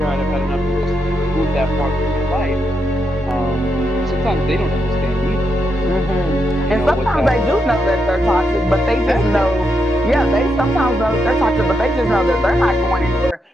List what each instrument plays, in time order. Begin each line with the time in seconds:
Already playing: double bass section F#1, sub bass F#1, viola section F#3, cello section D#4, violin section A#4 C#5, vibraphone C#5 C6
0.44 cello section F4, violin section A4
1.41 cello section D#4
1.88 vibraphone D#5
2.37 cello section C#4
3.33 sub bass F#1, double bass section F#1, cello section C4, viola section F#4, violin section A4 C#5
4.79 cello section A#3
5.29 cello section C4
6.25 cello section C#4
7.20 sub bass A#1, double bass section A#1, viola section F3, cello section D#4, violin section A#4 C#5, vibraphone F5, taiko
7.69 double bass section A#1, viola section F4, violin section A#4 C#5
8.18 double bass section A#1, vibraphone D#4 D#5, viola section F4, cello section F4, violin section A#4 C#5
8.66 double bass section A#1, viola section F4, violin section A#4 C#5
9.14 double bass section A#1, cello section D#4, viola section F4, violin section A#4 C#5
9.63 double bass section A#1, viola section F4, violin section A#4 C#5
10.11 double bass section A#1, cello section C#4, viola section F4, violin section A#4 C#5
10.59 double bass section A#1, viola section F4, violin section A#4 C#5
11.06 double bass section A#1, sub bass A#1, cello section D#4, viola section F4, violin section A#4 C#5
11.56 double bass section A#1, viola section F4, violin section A#4 C#5
12.04 double bass section A#1, vibraphone C4 C6, viola section F4, cello section F4, violin section A#4 C#5
12.52 double bass section A#1, viola section F4, violin section A#4 C#5
13.00 double bass section A#1, cello section D#4, viola section F4, violin section A#4 C#5